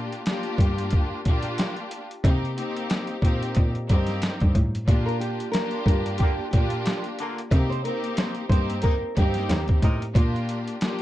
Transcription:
Already playing: string section A#3 D4 F4 G4
0.12 closed hi-hat
0.26 string section A#3 D4 F4 G4, snare, closed hi-hat
0.43 closed hi-hat
0.58 cello G2, kick, closed hi-hat
0.78 closed hi-hat
0.91 kick, closed hi-hat
1.25 cello A#2, string section A#3 D4 F4 G4, kick, closed hi-hat
1.43 closed hi-hat
1.58 snare, closed hi-hat
1.76 closed hi-hat
1.91 closed hi-hat
2.11 closed hi-hat
2.24 cello C3, string section A#3 C4 D#4 G4, kick, closed hi-hat
2.45 closed hi-hat
2.55 string section A#3 C4 D#4 G4, closed hi-hat
2.77 closed hi-hat
2.90 snare, closed hi-hat
3.07 closed hi-hat
3.21 cello A#2, string section A#3 C4 D#4 G4, kick, closed hi-hat
3.43 closed hi-hat
3.55 cello A#2, kick, closed hi-hat
3.75 closed hi-hat
3.89 cello G2, string section A#3 C4 D#4 G4, kick, closed hi-hat
4.07 snare, closed hi-hat
4.22 snare, closed hi-hat
4.40 cello G2, kick, closed hi-hat
4.55 cello A2, kick, closed hi-hat
4.75 closed hi-hat
4.86 cello A#2, string section A#3 D4 F4 G4, kick, closed hi-hat
5.06 nylon-string guitar A#4, closed hi-hat
5.20 nylon-string guitar G4, closed hi-hat
5.40 closed hi-hat
5.52 string section A#3 D4 F4, nylon-string guitar A#4, snare, closed hi-hat
5.56 string section G4
5.71 closed hi-hat
5.86 cello G2, nylon-string guitar A#4, kick, closed hi-hat
6.06 closed hi-hat
6.18 horn section D3 A#3 F4, nylon-string guitar G4, kick, closed hi-hat
6.51 cello A#2, string section A#3 D4 F4, nylon-string guitar G4, kick, closed hi-hat
6.55 string section G4
6.70 closed hi-hat
6.86 snare, closed hi-hat
7.04 closed hi-hat
7.19 horn section D3 A#3 F4, closed hi-hat
7.38 closed hi-hat
7.51 cello C3, string section A#3 C4 D#4 G4, kick, closed hi-hat
7.69 nylon-string guitar C5, closed hi-hat
7.83 string section A#3 C4 D#4 G4, nylon-string guitar A#4, closed hi-hat
8.04 closed hi-hat
8.17 nylon-string guitar C5, snare, closed hi-hat
8.35 closed hi-hat
8.48 cello G2, string section A#3 C4 D#4 G4, nylon-string guitar C5, kick, closed hi-hat
8.70 closed hi-hat
8.82 horn section C3 A#3 D#4, nylon-string guitar A#4, kick, closed hi-hat
9.16 cello G2, string section A#3 C4 D#4 G4, nylon-string guitar G4, kick, closed hi-hat
9.34 snare, closed hi-hat
9.49 cello D#2, snare, closed hi-hat
9.68 kick, closed hi-hat
9.82 cello A2, horn section C3 D#4 A#4, kick, closed hi-hat
10.02 closed hi-hat
10.14 cello A#2, string section A#3 D4 F4 G4, kick, closed hi-hat
10.36 closed hi-hat
10.49 closed hi-hat
10.68 closed hi-hat
10.81 string section A#3 D4 F4 G4, snare, closed hi-hat

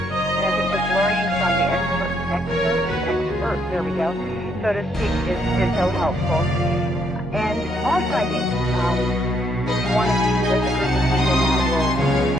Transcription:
Already playing: harp C#3 A#3 C#4, violin section C#6
0.11 double bass section F#1, harp F#2, cello section F#2, violin section C5 A#5, viola section D#5
0.31 harp G#3
0.51 harp C4, violin section G#5
0.72 harp F#3, violin section F5, viola section G#5
0.91 harp G#3, violin section F#5
1.12 harp F#3
1.30 double bass section F1, cello section F2, harp F2, violin section C#5 G#5, viola section F5
1.50 harp G#3
1.69 harp C#4, violin section G#4 A#5, viola section C#5
1.89 harp F3
2.09 harp G#3, violin section G#5
2.29 harp F3
2.48 double bass section E1, cello section E2, harp E3, violin section A#4 E5, viola section C#5
2.68 harp C#4
2.87 cello section D#2, double bass section D#2, harp D#3, violin section F#4 F#5, viola section B4
3.08 harp D#4 B4, violin section D#4, viola section F#4
3.28 cello section C#2, double bass section C#2, harp C#3, violin section F4 G#5, viola section G#4
3.50 harp F4 C#5
3.70 double bass section F#1, harp F#2, cello section F#2, violin section C#4 A#5, viola section F#4
3.91 harp A#3
4.12 cello section B2, harp F#4
4.32 cello section A#2, harp C#3
4.52 cello section G#2, harp A#3
4.74 cello section F#2, harp C#3
4.94 cello section D#2, double bass section D#2, harp D#3, viola section D#3, violin section A#4 D#5, concert bass drum, crash
5.03 harp A#3
5.14 harp F#4
5.23 harp D#5
5.32 double bass section A#1, cello section A#2, viola section A#3, harp A#4, violin section F#5 A#5
5.43 harp F#5
5.53 harp D#6
5.63 harp F#5
5.73 double bass section F#1, cello section F#2, viola section F#3, violin section D#5 F#5
5.83 harp D#5
5.92 double bass section F#1, cello section F#2, viola section F#3, harp F#4, violin section D#5 F#5
6.04 harp A#3
6.12 double bass section F1, cello section F2, harp D3, viola section F3, violin section D5 F5
6.23 harp G#3
6.33 harp F4
6.43 harp A#4
6.53 harp G#4
6.73 harp A#5
6.83 harp F5
6.93 harp G#4
7.02 harp A#4
7.12 harp F4
7.22 harp G#3
7.31 double bass section D#2, cello section D#2, harp D#3, viola section A#3 F#4, violin section A#4 D#5
7.42 harp F#3
7.52 harp F#4
7.62 harp A#4
7.72 harp F#4, violin section F#5 A#5
7.82 harp F#5
7.92 harp A#5
8.02 harp F#5
8.09 harp F#4, violin section D#5 F#5
8.21 harp A#4
8.30 violin section D#5 F#5
8.41 harp F#3
8.49 double bass section B1, cello section B2, harp B2, viola section B3, violin section B4 D#5
8.60 harp F#3
8.70 harp F#4
8.89 harp F#4
8.98 harp F#5
9.18 harp F#5
9.28 harp F#4
9.37 harp B4
9.47 harp F#4
9.57 harp F#3
9.66 harp B2, viola section D#4 G#4, violin section B4 D#5
9.77 harp G#3
9.85 harp D#4, violin section F5 G#5
9.95 harp G#4
10.04 harp D#4, violin section G#5 B5
10.15 harp D#5
10.35 harp D#5
10.43 harp G#4, violin section D#5 G#5
10.54 harp D#4
10.62 harp G#3, violin section F5 G#5
10.73 harp B3
10.81 double bass section C2, harp C3, cello section C3, viola section F#4, violin section F#5 A5
10.92 harp F#3
11.02 harp D#4
11.12 harp C5
11.21 harp F#4, violin section C6 D#6
11.30 harp D#5
11.49 harp D#5
11.59 harp F#4, violin section A5 C6
11.69 harp C5
11.78 harp D#4, violin section G#5 C6
11.89 harp F#3
11.98 double bass section C#2, harp C#3, timpani C#3, cello section C#3, viola section B3 G#4, violin section C#5 F5
12.08 harp C#4
12.17 harp B4

